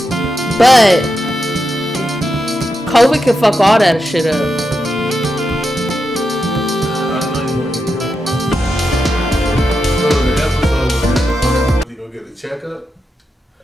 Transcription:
0.10 D3 F3 A3 C4 D4 F4 A4, tambourine, high conga
0.24 muted conga, low conga
0.37 F4, tambourine
0.50 tambourine, low conga
0.62 G4, tambourine, muted conga
0.77 high conga
0.89 A4, tambourine, muted conga
1.03 tambourine, low conga
1.16 A4, tambourine
1.28 muted conga
1.43 tambourine
1.55 tambourine, muted conga, high conga
1.69 tambourine
1.95 F4, tambourine, muted conga
2.09 tambourine
2.20 C3 D3 A#3 C4 E4, tambourine, muted conga, high conga
2.34 low conga
2.48 tambourine
2.61 tambourine, muted conga, low conga
2.74 tambourine
2.86 muted conga, high conga
3.01 tambourine
3.13 tambourine, low conga
3.25 tambourine, muted conga
3.52 tambourine, muted conga
3.66 tambourine, high conga
3.80 tambourine
3.92 muted conga
4.06 tambourine
4.18 tambourine, muted conga
4.31 A#2 D3 A#3 C4 D4 A4 C5, tambourine, high conga
4.44 low conga
4.58 tambourine, muted conga
4.71 tambourine, low conga
4.84 F4, tambourine, muted conga
4.98 high conga
5.11 A4, tambourine
5.23 G4, tambourine, muted conga, low conga
5.37 F4, tambourine
5.50 muted conga
5.64 A4, tambourine
5.76 tambourine, high conga
5.89 A4, tambourine, muted conga
6.15 G4, tambourine, muted conga
6.30 tambourine
6.41 E3 A3 C4 G4 C5, tambourine, high conga
6.55 muted conga, low conga
6.68 tambourine
6.82 tambourine, muted conga, low conga
6.95 tambourine
7.08 high conga
7.21 tambourine, muted conga
7.34 tambourine, low conga
7.48 tambourine, muted conga
7.74 tambourine
7.87 tambourine, muted conga, high conga
8.00 E4, tambourine
8.14 muted conga
8.26 G4, tambourine
8.40 tambourine
8.52 F1 A3 D4 F4 A4 C5 F5 D6, kick, crash, tambourine, downlifter, high conga
8.66 muted conga
8.79 open hi-hat, tambourine
8.91 C2 A3 D4 F4 A4 C5 D5, tambourine
9.05 kick, snare, tambourine, muted conga
9.18 high conga
9.31 F1 A3 D4 F4 C5, kick, open hi-hat, tambourine, muted conga
9.46 tambourine
9.57 A3 D4 F4 A4 C5, kick, tambourine
9.70 muted clean electric guitar stroke, tambourine, muted conga
9.84 F1 A3 D4 F4 C5, muted clean electric guitar stroke, open hi-hat, tambourine
9.97 tambourine, muted conga, high conga
10.10 D4 F4 A4 C5, kick, snare, tambourine
10.24 F1 A3 D4 F4 C5
10.36 open hi-hat, tambourine, muted conga, low conga
10.51 tambourine
10.62 C2 A#3 D4 E4 A#4 C5 E5 D6, kick, tambourine, muted conga, high conga
10.89 A#4, open hi-hat, tambourine
11.02 G1 A#3 D4 E4 A#4 C5 D5, tambourine, muted conga
11.16 C5, kick, snare, tambourine
11.29 muted conga, high conga
11.42 C2 A#3 D4 E4 C5, open hi-hat, tambourine
11.56 tambourine
11.68 A#3 D4 E4 C5, kick, tambourine, muted conga

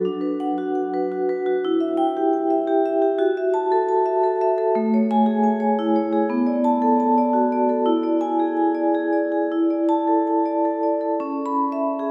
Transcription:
0.05 D4
0.21 B4
0.40 F#5
0.58 F#4
0.75 F#5
0.94 B4
1.12 F#4
1.29 B4
1.46 F#4
1.65 E4
1.80 E5
1.97 G5
2.17 G4
2.33 G5
2.50 E5
2.68 G4
2.86 E5
3.02 G4
3.19 F#4
3.37 E5
3.54 A5
3.72 A4
3.89 A5
4.06 E5
4.24 A4
4.41 E5
4.58 A4
4.75 A3
4.94 C#5
5.11 G#5
5.26 G#4
5.44 G#5
5.60 C#5
5.79 E4
5.96 C#5
6.13 G#4
6.30 B3
6.47 D5
6.64 A5
6.82 A4
7.00 A5
7.18 D5
7.33 F#4
7.52 D5
7.69 A4
7.86 E4
8.03 D5
8.21 G#5
8.39 G#4
8.57 G#5
8.75 D5
8.95 G#4
9.13 D5
9.32 G#4
9.52 E4
9.70 D5
9.89 A5
10.08 A4
10.27 A5
10.46 D5
10.65 A4
10.83 D5
11.01 A4
11.20 C#4
11.46 B5
11.72 E5
11.99 G#4

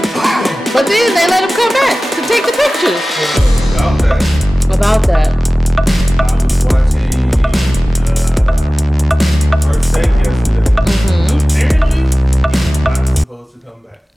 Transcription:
Already playing: riser
0.04 E3 B3 G4, kick, snare, closed hi-hat
0.15 E2
0.24 E3, snare, closed hi-hat
0.36 E2
0.45 E3, kick, snare, closed hi-hat
0.57 E2
0.66 E3, snare, closed hi-hat
0.77 E2, low woodblock
0.87 E3, kick, snare, closed hi-hat
0.98 E2
1.08 E3, snare, closed hi-hat
1.19 E2
1.29 E3, kick, snare, closed hi-hat
1.40 E2
1.49 E3, snare, open hi-hat
1.61 E2
1.70 E3 A3 E4 C5, kick, snare, closed hi-hat
1.82 E2, snare, low woodblock
1.91 E3, snare, closed hi-hat
2.02 E2, snare
2.12 E3, kick, snare, closed hi-hat
2.23 E2, snare
2.33 E3, snare, closed hi-hat
2.44 E2, snare, low woodblock
2.54 E3, kick, snare, closed hi-hat, reverse cymbal
2.65 E2, snare
2.74 E3, snare, closed hi-hat
2.86 E2, snare, low woodblock
2.95 snare
3.09 snare
3.23 snare
3.37 E1, kick, closed hi-hat, crash, impact
3.58 closed hi-hat
3.79 D2, closed hi-hat
3.99 D2, kick, closed hi-hat
4.11 low woodblock
4.20 snare, closed hi-hat
4.41 G1, closed hi-hat
4.52 F1
4.62 closed hi-hat
4.73 closed hi-hat
4.83 open hi-hat
4.94 closed hi-hat
5.04 kick, closed hi-hat
5.15 E1, low woodblock
5.24 closed hi-hat
5.45 closed hi-hat
5.66 closed hi-hat
5.77 E1, low woodblock
5.87 snare, closed hi-hat
5.98 F1
6.08 closed hi-hat
6.19 E1, low woodblock
6.29 closed hi-hat
6.40 closed hi-hat
6.49 F1, open hi-hat
6.61 closed hi-hat
6.70 D2, kick, closed hi-hat
6.91 closed hi-hat
7.12 C2, closed hi-hat
7.33 C2, kick, closed hi-hat
7.44 low woodblock
7.54 snare, closed hi-hat
7.74 E1, closed hi-hat
7.86 E1
7.95 closed hi-hat
8.07 closed hi-hat
8.16 open hi-hat
8.27 closed hi-hat
8.37 kick, closed hi-hat
8.48 D2, low woodblock
8.58 closed hi-hat
8.79 closed hi-hat
8.99 closed hi-hat
9.11 D2, closed hi-hat, low woodblock
9.20 snare, closed hi-hat
9.41 closed hi-hat
9.52 low woodblock
9.62 closed hi-hat
9.73 E1, closed hi-hat
9.83 open hi-hat
9.94 closed hi-hat, zap
10.04 C2, kick, closed hi-hat
10.25 closed hi-hat
10.45 A1, closed hi-hat
10.66 A1, kick, closed hi-hat
10.77 low woodblock
10.87 snare, closed hi-hat
11.08 E2, closed hi-hat
11.19 D2
11.29 closed hi-hat
11.40 closed hi-hat
11.49 open hi-hat
11.61 closed hi-hat
11.70 kick, closed hi-hat
11.82 C2, low woodblock
11.91 closed hi-hat
12.12 closed hi-hat
12.33 closed hi-hat
12.44 C2, low woodblock
12.54 snare, closed hi-hat
12.65 D2
12.74 closed hi-hat
12.86 C2, low woodblock
12.95 closed hi-hat
13.07 closed hi-hat
13.16 D2, open hi-hat

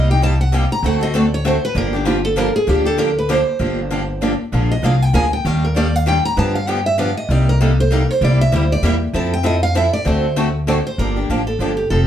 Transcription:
Already playing: C2 C3 G3 A#3 D#4 G4
0.10 A#3 D#4 G4 G5
0.22 C3 G3 A#3 D#4 G4 A5
0.41 F#5
0.52 C3 G3 A#3 D#4 G4 G5
0.72 A#5
0.83 D2 D3 A3 C4 F#4 A4 F#5
1.01 C4 F#4 A4 D#5
1.14 D3 A3 C4 F#4 A4 D5
1.34 C#5
1.45 D3 A3 C4 F#4 A4 C5
1.65 B4
1.75 G1 D3 F3 A#3 D4 G4 A#4
1.93 A#3 D4 G4
2.05 D3 F3 A#3 D4 F4 G4
2.25 A4
2.36 D3 F3 A#3 D4 G4 A#4
2.56 G#4
2.67 D2 D3 F3 A#3 D4 G4
2.85 A#3 D4 G4 A4
2.98 D3 F3 A#3 D4 G4 A#4
3.19 B4
3.29 D3 F3 A#3 D4 G4 C5
3.59 G1 D3 F3 A#3 D4 G4
3.91 D3 F3 A#3 D4 G4
4.22 D3 F3 A#3 D4 G4
4.52 A#1 D3 F3 G#3 A#3 D4 F4 G#4 A#4
4.72 D#5
4.83 C2 D3 F3 G#3 A#3 D4 F4 G#4 A#4 F5
5.02 G5
5.13 D2 D3 F3 G#3 A#3 D4 F4 G#4 A#4 G#5
5.33 G5
5.45 D#2 D#3 G3 A#3 D4 G4 F5
5.65 A#4
5.76 D#3 G3 A#3 D4 G4 D5
5.96 F5
6.06 D#3 G3 A#3 D4 G4 G5
6.25 A#5
6.37 G2 D3 F3 B3 D4 G4 A5
6.55 F5
6.67 D3 F3 B3 D4 G4 G5
6.86 E5
6.98 D3 F3 B3 D4 G4 F5
7.17 D#5
7.29 C2 C3 G3 A#3 D#4 G4 D5
7.49 A#4
7.61 C3 G3 A#3 D#4 G4 A4
7.80 C5
7.91 C3 G3 A#3 D#4 G4 A#4
8.11 C5
8.21 C2 C3 G3 A#3 E4 G4 D5
8.41 E5
8.52 D2 C3 G3 A#3 E4 G4 C5
8.72 D5
8.82 E2 C3 G3 A#3 E4 G4 E5
9.13 F2 F3 C4 E4 A4 A5
9.34 G5
9.43 F3 C4 E4 A4 D#5
9.63 F5
9.75 F3 C4 E4 A4 E5
9.93 D5
10.05 D2 D3 A3 C4 F#4 A4 C5
10.36 D3 A3 C4 F#4 A4
10.67 D3 A3 C4 F#4 A4 D5
10.87 C5
10.98 G1 D3 F3 A#3 D4 G4 A#4
11.16 A#3 D4 G4
11.29 A1 D3 F3 A#3 D4 G4
11.47 A4
11.59 G1 D3 F3 A#3 D4 G4
11.77 G4
11.90 F1 F3 C4 D#4 A4

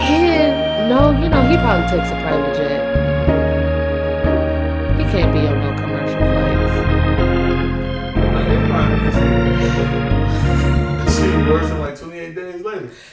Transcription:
Already playing: D#2 D#3 A#3 C#4 G4 A#4 D#5
0.03 G5
0.34 C#4 G4 A#4 D#5
0.99 A1
1.31 A#1 A#2 F3 C#4 G#4 A#4 F5
1.97 F5
2.30 C#4 G#4 A#4 C#5 C6
2.95 D2
3.27 D#2 D#3 C#4 G4 G#4 A#4 D#5
3.35 G#4
4.24 D#2 D#3 C#4 F#4 G4 A#4 D#5
4.33 G4
4.89 G1
5.21 G#1 G#2 D#3 G#3 C4 D#4 G#4 C5 D#5
6.20 F1 C4 D#4 G#4 D#5
6.52 D#1 F4
6.85 E1 D#4
7.17 F1 F3 G#3 C4 F4 C5
7.50 G#4
7.84 C5
8.15 F1 D#3 G3 A3 D#4 F4 A4 A#4
8.23 C5
8.49 G#1 A4
8.65 F4
8.81 A1 A4
9.14 A#1 A#2 C#3 F3 A#3 C#4 F4 A#4 C#5
9.45 C5
9.61 A#4
9.77 G#4
10.10 G1 A#3 C#4 D#4 F4 A#4
10.43 C#2 C#3 F3 A#3 F4
10.59 D#4
10.74 D2 F4
11.06 D#2 D#3 G#3 A#3 D#4 G#4 D#5
11.10 D#4 A#4

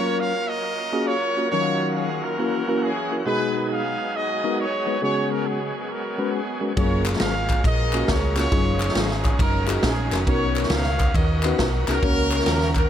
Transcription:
Already playing: F#3 A#3 C#4 F4 A#4 C#5
0.20 F5
0.48 A#4 D#5
0.92 A#3 C#4 F4 F#4 G#4
1.06 F4 A#4 C#5
1.37 A#3 C#4 F4 F#4 A#4
1.51 D#3 F#3 C#4 D#4 F4 F#4 A#4 C#5 F5
1.97 G#4
2.24 C#4 E4 A#4
2.39 E3 A#3 C#4 E4 F#4 A#4
2.68 A#3 C#4 E4 F#4 A#4
2.82 C#4 E4 G#4
3.11 A#3 C#4 E4 F#4 A#4
3.25 B2 G#3 B3 D#4 F#4 G#4 B4
3.72 G#4 F5
4.16 F#4 G#4 D#5
4.44 G#3 B3 D#4 F#4 A#4
4.60 F#4 G#4 C#5
4.86 G#3 B3 D#4 F#4 B4
5.02 C#3 G#3 B3 C#4 F#4 G#4 C#5
5.32 A#4
5.47 B3 G#4
5.91 F#4 A#4
6.18 G#3 B3 C#4 F#4 B4
6.33 B3 G#4
6.61 G#3 B3 C#4 F#4 A#4
6.76 F#1 F#3 A#3 C#4 F4 G#4 A#4 C#5, kick, ride
7.06 clap, ride
7.13 snare
7.20 G#1 G#4 A#4 F5, snare, ride
7.49 kick, clap, ride
7.64 A#1 G#4 A#4 D#5, kick, ride
7.93 A#3 C#4 F4 F#4 G#4, clap, ride
8.08 C#2 C#5, kick, snare, ride
8.36 A#3 C#4 F4 F#4 G#4 C#5, snare, clap, ride
8.51 F#1 D#3 F#3 C#4 D#4 F4 G#4, kick, ride
8.80 clap, ride
8.88 snare
8.95 G#1 C#4 D#4 G#4, snare, ride
9.25 kick, clap, ride
9.39 F#1 C#4 D#4 A#4, kick, ride
9.67 C#4 D#4 F4 F#4 G#4 A#4, clap, ride
9.83 A#1 C#4 D#4, kick, snare, ride
9.87 G#4
10.11 F1 C#4 D#4 F4 F#4 A#4, snare, clap, ride
10.25 B1 B2 B3 C#4 D#4 F#4 A#4, kick, ride
10.29 C#5
10.56 clap, ride
10.63 snare
10.70 C#2 A#4 C#5 F5, snare, ride
10.99 kick, clap, ride
11.14 D#2 F#4 A#4 D#5, kick, ride
11.43 B3 C#4 D#4 F#4 B4, clap, ride
11.59 B1, kick, snare, ride
11.87 C2 B3 C#4 D#4 F#4 G#4 A#4, snare, clap, ride
12.02 C#2 C#3 A#3 C#4 F#4 A#4 C#5, kick, ride
12.32 clap, ride
12.39 snare
12.46 D#2, snare, ride
12.75 A#4, kick, clap, ride

